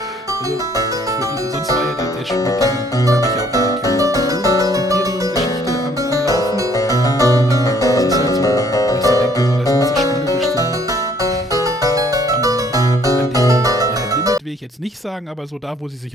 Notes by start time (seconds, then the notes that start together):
Already playing: A3 A4 F#5
0.28 G4
0.44 F#4
0.59 E4
0.75 A2 C#5 E5
0.91 B4
1.07 A4
1.22 G4
1.37 F#4
1.53 E4
1.69 D2 D4 A4
1.99 E2
2.30 F#2
2.46 G2
2.61 A2 C#4 C#5
2.92 B2
3.07 D5
3.23 A2 E5
3.39 F#5
3.53 G2 B3 E5
3.84 F#2 A3
3.99 D5
4.14 E2 C#4 C#5
4.29 B4
4.44 F#2 D4 A4
4.59 B4
4.74 C#5
4.91 D5
5.05 C#5
5.20 B4
5.36 E2 A3 C#5
5.67 B3
5.97 C#4
6.12 D4
6.28 G#2 E4 B4
6.58 F#4
6.74 A2
6.89 B2 E4
7.04 C#3
7.20 B2 D4 D5
7.51 C#4
7.66 A2
7.81 G#2 B3
7.96 F#2
8.11 E2 C#4 E5
8.27 F#2
8.43 G#2
8.57 A2
8.73 G#2
8.88 F#2
9.04 G#2 B3 D5
9.35 B2
9.66 C#3
9.81 D3
9.96 E3 C#4 C#5
10.27 F#3
10.42 D4
10.57 E3 E4
10.73 F#4
10.88 A3 E4 E5
11.20 F#3 F#4
11.51 E3 G#4
11.66 A4
11.82 D3 B4 F#5
11.97 G#5
12.13 C#5 F#5
12.28 E5
12.43 B4 D5
12.59 C#5
12.73 B2 E4 G#5
13.04 C#3 F#4 F#5
13.35 B2 G#4 E5
13.49 A4
13.65 G#2 B4 D5
13.80 E5
13.96 C#5 F#5
14.11 E5
14.26 B4 D5